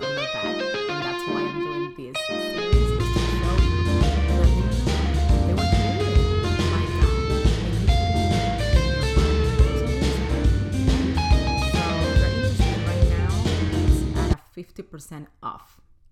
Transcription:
0.03 electric slide guitar C5
0.17 electric slide guitar D#5
0.42 grand piano G3 A3 D#4 F4
0.60 electric slide guitar C5
0.74 electric slide guitar G#4
0.89 electric slide guitar F4
1.02 electric slide guitar F4
1.27 grand piano G3 A3 D#4 F4
2.16 electric slide guitar D#5
2.29 grand piano G3 A3 D#4 F4
2.58 electric slide guitar G#4
2.73 fingered electric bass A#1, kick, closed hi-hat
3.00 fingered electric bass A#1, electric slide guitar F4, closed hi-hat
3.15 fingered electric bass A#1, snare, closed hi-hat
3.43 fingered electric bass A#1, snare, closed hi-hat
3.58 fingered electric bass F2, electric slide guitar F4, kick, closed hi-hat
3.85 fingered electric bass F2, grand piano G#3 A#3 C4 D4, closed hi-hat
4.01 fingered electric bass D2, clean electric guitar F5, kick, snare, closed hi-hat
4.17 clean electric guitar D5
4.27 fingered electric bass D2, grand piano G#3 A#3 C4 F4, clean electric guitar C5, closed hi-hat
4.44 fingered electric bass A#1, clean electric guitar A#4, kick, closed hi-hat
4.60 clean electric guitar C5
4.71 fingered electric bass A#1, clean electric guitar A#4, closed hi-hat
4.86 fingered electric bass D2, clean electric guitar G4, snare, closed hi-hat
5.04 clean electric guitar F4
5.14 fingered electric bass D2, clean electric guitar F4, closed hi-hat
5.27 fingered electric bass F2, grand piano G#3 A#3 C4 D4, kick, closed hi-hat
5.57 fingered electric bass F2, electric slide guitar F5, closed hi-hat
5.72 fingered electric bass G2, kick, snare, closed hi-hat
6.00 fingered electric bass G2, electric slide guitar G#4, closed hi-hat
6.14 fingered electric bass F1, grand piano G#3 A#3 E4 F#4, kick, closed hi-hat
6.43 fingered electric bass F1, grand piano G3 A3 D#4 F4, electric slide guitar F4, closed hi-hat
6.58 fingered electric bass F1, snare, closed hi-hat
6.86 fingered electric bass F1, closed hi-hat
7.02 fingered electric bass C2, electric slide guitar A4, kick, closed hi-hat
7.28 fingered electric bass C2, grand piano G3 A3 D#4 G4, closed hi-hat
7.45 fingered electric bass A1, kick, snare, closed hi-hat
7.73 fingered electric bass A1, closed hi-hat
7.88 fingered electric bass F1, electric slide guitar F5, kick, closed hi-hat
8.14 fingered electric bass F1, grand piano G3 A3 D#4 F4, closed hi-hat
8.30 fingered electric bass A1, snare, closed hi-hat
8.58 fingered electric bass A1, electric slide guitar D5, closed hi-hat
8.73 fingered electric bass C2, electric slide guitar C5, kick, closed hi-hat
9.01 fingered electric bass C2, electric slide guitar A4, closed hi-hat
9.15 fingered electric bass D2, grand piano G3 A3 D#4 G4, kick, snare, closed hi-hat
9.43 fingered electric bass B1, closed hi-hat
9.59 fingered electric bass C2, grand piano A#3 C4 D4 E4, clean electric guitar D5, kick, closed hi-hat
9.86 fingered electric bass C2, clean electric guitar A4, closed hi-hat
10.01 fingered electric bass C2, snare, closed hi-hat
10.28 fingered electric bass C2, grand piano A#3 C4 D4 E4, clean electric guitar D4, closed hi-hat
10.44 fingered electric bass G2, kick, closed hi-hat
10.72 fingered electric bass G2, clean electric guitar C4, closed hi-hat
10.87 fingered electric bass E2, kick, snare, closed hi-hat
11.15 fingered electric bass E2, electric slide guitar G#5, closed hi-hat
11.30 fingered electric bass C2, grand piano A#3 C4 D4 E4, electric slide guitar D#5, kick, closed hi-hat
11.47 electric slide guitar G#5
11.57 fingered electric bass C2, closed hi-hat
11.62 electric slide guitar D#5
11.73 fingered electric bass E2, electric slide guitar G#5, snare, closed hi-hat
11.90 electric slide guitar D#5
12.00 fingered electric bass E2, grand piano A#3 C4 D4 E4, closed hi-hat
12.04 electric slide guitar C5
12.16 fingered electric bass G2, kick, closed hi-hat
12.43 fingered electric bass G2, closed hi-hat
12.59 fingered electric bass A2, clean electric guitar G5, kick, snare, closed hi-hat
12.74 clean electric guitar D5
12.86 fingered electric bass G2, clean electric guitar C5, closed hi-hat
13.02 fingered electric bass F1, clean electric guitar A4, kick, closed hi-hat
13.19 clean electric guitar G4
13.29 fingered electric bass F1, clean electric guitar F4, closed hi-hat
13.44 fingered electric bass F1, clean electric guitar D4, snare, closed hi-hat
13.59 clean electric guitar D#4
13.71 fingered electric bass F1, grand piano G3 A3 D#4 F4, closed hi-hat
13.88 fingered electric bass C2, kick, closed hi-hat
14.15 fingered electric bass C2, grand piano G3 A3 D#4 F4, closed hi-hat
14.31 kick

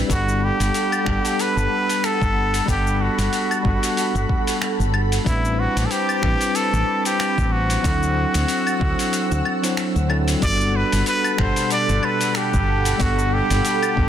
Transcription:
Already playing: tine electric piano G3 C4 D4 E4 B4 D5, analog synth pad B5
0.08 fretless electric bass G1, tine electric piano G3 B3 D4 A4 F#5, muted trumpet F#4, analog synth pad A4 F#5, kick, open hi-hat, shaker
0.28 shaker
0.44 muted trumpet G4
0.60 fretless electric bass G1, open hi-hat, shaker
0.74 open hi-hat, shaker
0.92 claves, shaker
1.05 fretless electric bass G1, tine electric piano G3 B3 D4 A4 F#5, finger snap, kick
1.25 open hi-hat, shaker
1.39 muted trumpet B4, open hi-hat, shaker
1.57 fretless electric bass G1, shaker
1.90 open hi-hat, shaker
2.04 muted trumpet A4, finger snap, open hi-hat, shaker
2.21 fretless electric bass G1, kick, shaker
2.54 open hi-hat, shaker
2.66 fretless electric bass G1, tine electric piano G3 B3 D4 A4 F#5, muted trumpet G4, kick, open hi-hat, shaker
2.87 shaker
3.01 muted trumpet F#4
3.18 fretless electric bass G1, open hi-hat, shaker
3.33 open hi-hat, shaker
3.51 claves, shaker
3.63 fretless electric bass G1, tine electric piano G3 B3 D4 F#4 A4, kick
3.83 open hi-hat, shaker
3.97 open hi-hat, shaker
4.15 fretless electric bass G1, shaker
4.29 kick
4.47 open hi-hat, shaker
4.62 finger snap, open hi-hat, shaker
4.79 fretless electric bass G1, shaker
4.94 claves
5.12 open hi-hat, shaker
5.25 fretless electric bass A1, tine electric piano G3 C4 D4 E4 B4, analog synth pad C4 A5 D6, muted trumpet E4, kick, open hi-hat, shaker
5.45 shaker
5.60 muted trumpet F#4
5.76 fretless electric bass A1, open hi-hat, shaker
5.86 muted trumpet A4
5.91 muted trumpet G4, open hi-hat, shaker
6.09 claves, shaker
6.21 fretless electric bass A1, tine electric piano G3 C4 D4 E4 B4, finger snap, kick
6.41 open hi-hat, shaker
6.55 muted trumpet A4, open hi-hat, shaker
6.73 fretless electric bass A1, shaker
7.05 muted trumpet G4, open hi-hat, shaker
7.20 finger snap, open hi-hat, shaker
7.38 fretless electric bass A1, kick, shaker
7.52 muted trumpet F#4
7.70 open hi-hat, shaker
7.83 fretless electric bass D2, tine electric piano F#3 C4 D4 E4 A4, analog synth pad F#5 E6, kick, open hi-hat, shaker
8.03 shaker
8.34 fretless electric bass D2, open hi-hat, shaker
8.48 open hi-hat, shaker
8.67 claves, shaker
8.79 fretless electric bass D2, tine electric piano F#3 C4 D4 E4 A4, kick
8.99 open hi-hat, shaker
9.13 open hi-hat, shaker
9.32 fretless electric bass D2, shaker
9.45 claves
9.63 tine electric piano F#3 C4 D4 E4 C5, open hi-hat, shaker
9.77 finger snap, open hi-hat, shaker
9.96 fretless electric bass D2, shaker
10.09 tine electric piano F#3 C4 D4 E4 A4, claves
10.28 open hi-hat, shaker
10.40 fretless electric bass G1, tine electric piano G3 B3 D4 F#4 A4, analog synth pad A4 F#5 B5, muted trumpet D5, kick, open hi-hat, shaker
10.61 shaker
10.76 muted trumpet B4
10.92 fretless electric bass G1, open hi-hat, shaker
11.06 muted trumpet B4, open hi-hat, shaker
11.24 claves, shaker
11.37 fretless electric bass G1, tine electric piano B2 G3 D4 A4 F#5, muted trumpet C5, finger snap, kick
11.56 open hi-hat, shaker
11.70 muted trumpet D5, open hi-hat, shaker
11.89 fretless electric bass G1, shaker
12.03 muted trumpet B4, claves
12.21 open hi-hat, shaker
12.35 muted trumpet G4, finger snap, open hi-hat, shaker
12.54 fretless electric bass G1, kick, shaker
12.85 open hi-hat, shaker
12.98 fretless electric bass G1, tine electric piano G3 B3 D4 A4 F#5, muted trumpet F#4, kick, open hi-hat, shaker
13.19 shaker
13.33 muted trumpet G4
13.50 fretless electric bass G1, open hi-hat, shaker
13.65 open hi-hat, shaker
13.83 claves, shaker
13.96 fretless electric bass G1, tine electric piano G3 B3 D4 A4 F#5, kick

